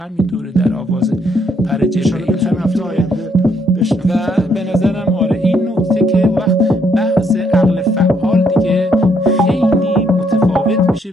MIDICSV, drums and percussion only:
0, 0, Header, 1, 3, 480
1, 0, Start_track
1, 0, Key_signature, 3, "minor"
1, 0, Tempo, 465116
1, 195, Time_signature, 4, 2, 24, 8
1, 11338, End_track
2, 0, Start_track
2, 0, Title_t, "Percussion blips"
2, 195, Note_on_c, 9, 63, 41
2, 298, Note_off_c, 9, 63, 0
2, 675, Note_on_c, 9, 63, 69
2, 778, Note_off_c, 9, 63, 0
2, 1052, Note_on_c, 9, 63, 39
2, 1155, Note_off_c, 9, 63, 0
2, 1532, Note_on_c, 9, 63, 69
2, 1635, Note_off_c, 9, 63, 0
2, 1875, Note_on_c, 9, 63, 41
2, 1979, Note_off_c, 9, 63, 0
2, 2355, Note_on_c, 9, 63, 81
2, 2458, Note_off_c, 9, 63, 0
2, 2732, Note_on_c, 9, 63, 42
2, 2835, Note_off_c, 9, 63, 0
2, 3212, Note_on_c, 9, 63, 77
2, 3315, Note_off_c, 9, 63, 0
2, 3554, Note_on_c, 9, 63, 43
2, 3657, Note_off_c, 9, 63, 0
2, 4034, Note_on_c, 9, 63, 77
2, 4137, Note_off_c, 9, 63, 0
2, 4412, Note_on_c, 9, 63, 42
2, 4515, Note_off_c, 9, 63, 0
2, 4892, Note_on_c, 9, 63, 72
2, 4995, Note_off_c, 9, 63, 0
2, 5235, Note_on_c, 9, 63, 43
2, 5338, Note_off_c, 9, 63, 0
2, 5715, Note_on_c, 9, 63, 76
2, 5818, Note_off_c, 9, 63, 0
2, 6092, Note_on_c, 9, 63, 45
2, 6195, Note_off_c, 9, 63, 0
2, 6572, Note_on_c, 9, 63, 73
2, 6675, Note_off_c, 9, 63, 0
2, 6915, Note_on_c, 9, 63, 41
2, 7018, Note_off_c, 9, 63, 0
2, 7395, Note_on_c, 9, 63, 74
2, 7499, Note_off_c, 9, 63, 0
2, 7773, Note_on_c, 9, 63, 44
2, 7875, Note_off_c, 9, 63, 0
2, 7875, Note_on_c, 9, 63, 42
2, 7978, Note_off_c, 9, 63, 0
2, 8355, Note_on_c, 9, 63, 70
2, 8458, Note_off_c, 9, 63, 0
2, 8732, Note_on_c, 9, 63, 39
2, 8835, Note_off_c, 9, 63, 0
2, 9212, Note_on_c, 9, 63, 70
2, 9315, Note_off_c, 9, 63, 0
2, 9554, Note_on_c, 9, 63, 40
2, 9658, Note_off_c, 9, 63, 0
2, 9692, Note_on_c, 9, 56, 75
2, 9795, Note_off_c, 9, 56, 0
2, 10034, Note_on_c, 9, 63, 74
2, 10138, Note_off_c, 9, 63, 0
2, 10412, Note_on_c, 9, 63, 41
2, 10515, Note_off_c, 9, 63, 0
2, 10891, Note_on_c, 9, 56, 73
2, 10891, Note_on_c, 9, 63, 70
2, 10995, Note_off_c, 9, 56, 0
2, 10995, Note_off_c, 9, 63, 0
2, 11234, Note_on_c, 9, 63, 41
2, 11338, Note_off_c, 9, 63, 0
2, 11338, End_track
3, 0, Start_track
3, 0, Title_t, "Drums"
3, 195, Note_on_c, 9, 36, 106
3, 298, Note_off_c, 9, 36, 0
3, 434, Note_on_c, 9, 42, 84
3, 537, Note_off_c, 9, 42, 0
3, 675, Note_on_c, 9, 36, 96
3, 778, Note_off_c, 9, 36, 0
3, 915, Note_on_c, 9, 42, 83
3, 1018, Note_off_c, 9, 42, 0
3, 1155, Note_on_c, 9, 36, 108
3, 1258, Note_off_c, 9, 36, 0
3, 1395, Note_on_c, 9, 42, 85
3, 1498, Note_off_c, 9, 42, 0
3, 1635, Note_on_c, 9, 36, 97
3, 1738, Note_off_c, 9, 36, 0
3, 1874, Note_on_c, 9, 42, 79
3, 1978, Note_off_c, 9, 42, 0
3, 2115, Note_on_c, 9, 36, 112
3, 2218, Note_off_c, 9, 36, 0
3, 2355, Note_on_c, 9, 42, 87
3, 2458, Note_off_c, 9, 42, 0
3, 2595, Note_on_c, 9, 36, 102
3, 2698, Note_off_c, 9, 36, 0
3, 2834, Note_on_c, 9, 42, 85
3, 2938, Note_off_c, 9, 42, 0
3, 3075, Note_on_c, 9, 36, 110
3, 3178, Note_off_c, 9, 36, 0
3, 3315, Note_on_c, 9, 42, 85
3, 3418, Note_off_c, 9, 42, 0
3, 3555, Note_on_c, 9, 36, 99
3, 3658, Note_off_c, 9, 36, 0
3, 3795, Note_on_c, 9, 42, 85
3, 3898, Note_off_c, 9, 42, 0
3, 4035, Note_on_c, 9, 36, 116
3, 4138, Note_off_c, 9, 36, 0
3, 4274, Note_on_c, 9, 42, 89
3, 4378, Note_off_c, 9, 42, 0
3, 4515, Note_on_c, 9, 36, 104
3, 4618, Note_off_c, 9, 36, 0
3, 4754, Note_on_c, 9, 42, 83
3, 4858, Note_off_c, 9, 42, 0
3, 4994, Note_on_c, 9, 36, 110
3, 5098, Note_off_c, 9, 36, 0
3, 5234, Note_on_c, 9, 42, 89
3, 5337, Note_off_c, 9, 42, 0
3, 5475, Note_on_c, 9, 36, 100
3, 5578, Note_off_c, 9, 36, 0
3, 5715, Note_on_c, 9, 42, 85
3, 5818, Note_off_c, 9, 42, 0
3, 5955, Note_on_c, 9, 36, 115
3, 6058, Note_off_c, 9, 36, 0
3, 6194, Note_on_c, 9, 42, 86
3, 6297, Note_off_c, 9, 42, 0
3, 6435, Note_on_c, 9, 36, 102
3, 6538, Note_off_c, 9, 36, 0
3, 6675, Note_on_c, 9, 42, 86
3, 6778, Note_off_c, 9, 42, 0
3, 6915, Note_on_c, 9, 36, 110
3, 7018, Note_off_c, 9, 36, 0
3, 7155, Note_on_c, 9, 42, 92
3, 7258, Note_off_c, 9, 42, 0
3, 7395, Note_on_c, 9, 36, 101
3, 7498, Note_off_c, 9, 36, 0
3, 7634, Note_on_c, 9, 42, 84
3, 7738, Note_off_c, 9, 42, 0
3, 7875, Note_on_c, 9, 36, 111
3, 7978, Note_off_c, 9, 36, 0
3, 8115, Note_on_c, 9, 42, 82
3, 8218, Note_off_c, 9, 42, 0
3, 8355, Note_on_c, 9, 36, 96
3, 8458, Note_off_c, 9, 36, 0
3, 8595, Note_on_c, 9, 42, 81
3, 8698, Note_off_c, 9, 42, 0
3, 8835, Note_on_c, 9, 36, 109
3, 8938, Note_off_c, 9, 36, 0
3, 9074, Note_on_c, 9, 42, 84
3, 9177, Note_off_c, 9, 42, 0
3, 9315, Note_on_c, 9, 36, 95
3, 9418, Note_off_c, 9, 36, 0
3, 9554, Note_on_c, 9, 42, 85
3, 9657, Note_off_c, 9, 42, 0
3, 9795, Note_on_c, 9, 36, 106
3, 9898, Note_off_c, 9, 36, 0
3, 10034, Note_on_c, 9, 42, 84
3, 10137, Note_off_c, 9, 42, 0
3, 10274, Note_on_c, 9, 36, 96
3, 10378, Note_off_c, 9, 36, 0
3, 10514, Note_on_c, 9, 42, 76
3, 10617, Note_off_c, 9, 42, 0
3, 10754, Note_on_c, 9, 36, 107
3, 10858, Note_off_c, 9, 36, 0
3, 10994, Note_on_c, 9, 42, 80
3, 11098, Note_off_c, 9, 42, 0
3, 11235, Note_on_c, 9, 36, 94
3, 11338, Note_off_c, 9, 36, 0
3, 11338, End_track
0, 0, End_of_file